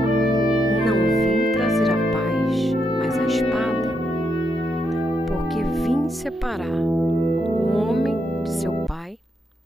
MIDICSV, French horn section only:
0, 0, Header, 1, 2, 480
1, 0, Start_track
1, 0, Key_signature, 1, "minor"
1, 0, Tempo, 761421
1, 972, Time_signature, 3, 2, 24, 8
1, 1943, Tempo, 862069
1, 4343, Tempo, 782269
1, 5250, End_track
2, 0, Start_track
2, 0, Title_t, "French horn section"
2, 0, Program_c, 0, 60
2, 0, Note_on_c, 0, 64, 63
2, 1339, Note_off_c, 0, 64, 0
2, 1446, Note_on_c, 0, 66, 39
2, 1931, Note_off_c, 0, 66, 0
2, 1939, Note_on_c, 0, 63, 41
2, 2414, Note_off_c, 0, 63, 0
2, 2417, Note_on_c, 0, 64, 46
2, 2855, Note_off_c, 0, 64, 0
2, 2917, Note_on_c, 0, 64, 45
2, 3138, Note_off_c, 0, 64, 0
2, 3164, Note_on_c, 0, 62, 44
2, 3393, Note_off_c, 0, 62, 0
2, 3402, Note_on_c, 0, 64, 45
2, 3631, Note_on_c, 0, 66, 41
2, 3633, Note_off_c, 0, 64, 0
2, 3863, Note_off_c, 0, 66, 0
2, 4102, Note_on_c, 0, 71, 43
2, 4588, Note_off_c, 0, 71, 0
2, 4600, Note_on_c, 0, 71, 38
2, 5065, Note_off_c, 0, 71, 0
2, 5072, Note_on_c, 0, 71, 35
2, 5250, Note_off_c, 0, 71, 0
2, 5250, End_track
0, 0, End_of_file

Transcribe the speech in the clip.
Não vim trazer a paz, mas a espada, porque vim separar o homem de seu pai,